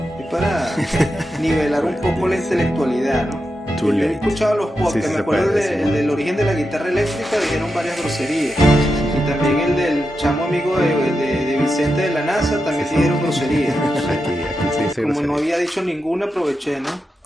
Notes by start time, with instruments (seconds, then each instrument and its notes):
Already playing: cello section E2, french horn section G#3 B3, glass harmonica B4 E5 G#5
0.40 double bass section E1, cello section E2, viola section B3, violin section G#4 E5
0.94 double bass section E1, cello section E2, viola section B3, violin section G#4 E5
1.49 double bass section E1, cello section E2, viola section B3, violin section G#4 E5
2.03 double bass section E1, cello section E2, viola section B3, violin section G#4 E5
2.58 double bass section E1, cello section E2 E3, viola section B3, violin section G#4 E5
3.12 double bass section E1, cello section E2, viola section B3, violin section G#4 E5
3.67 double bass section E1, cello section E2 E3, viola section B3, violin section G#4 E5
4.22 double bass section A1, cello section A2, french horn section G3 C#4, viola section C#4, violin section G4 E5, glass harmonica C#5 E5 G5, cymbal swell
4.76 double bass section A1, cello section A2, viola section C#4, violin section G4 E5
5.31 double bass section A1, cello section A2, viola section C#4, violin section G4 E5
5.85 double bass section A1, cello section A2, viola section C#4, violin section G4 E5
6.40 double bass section A1, cello section A2, viola section C#4, violin section G4 E5
6.95 double bass section A1, cello section A2 A3, viola section C#4, violin section G4 E5
7.48 double bass section A1, cello section A2, viola section C#4, violin section G4 E5
8.03 double bass section A1, cello section A2 A3, viola section C#4, violin section G4 E5
8.57 double bass section D2, cello section D3, trombone section F3 A3, french horn section D4 F4, viola section D4, violin section A4 F5, glass harmonica D5 F5 A5, impact
8.85 cello section D3, viola section F3
9.12 double bass section D2, cello section D3, viola section A3
9.40 cello section D3, viola section D4
9.67 double bass section D2, cello section D3 D4, viola section F3
10.21 double bass section D2, cello section D3 D4, viola section D4
10.49 cello section D3, viola section F3
10.75 double bass section D2, cello section D3, trombone section F3 A3, viola section D4, french horn section D4 F4
11.03 cello section D3, viola section F3
11.31 double bass section D2, cello section D3 D4, viola section A3
11.57 cello section D3, viola section D4
11.85 double bass section D2, cello section D3, viola section F3
12.39 double bass section D2, cello section D3 D4, viola section D4
12.94 double bass section D2, cello section D3, trombone section F3 A3, viola section D4, french horn section D4 F4, violin section A4 F5, glass harmonica D5 F5 A5
13.21 cello section D3, viola section F3
13.49 double bass section D2, cello section D3, viola section A3
13.76 cello section D3, viola section D4
14.03 double bass section D2, cello section D3 D4, viola section F3
14.57 double bass section D2, cello section D3 D4, viola section D4
14.85 cello section D3, viola section F3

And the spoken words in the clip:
Es para nivelar un poco la intelectualidad, ¿no? Yo he escuchado los podcasts, me acuerdo el del origen de la guitarra eléctrica, dijeron varias groserías. Y también el del chamo amigo de, de, Vicente de la NASA, también dijeron groserías. aquí, aquí se dice Como no había dicho ninguna, aproveché, ¿no?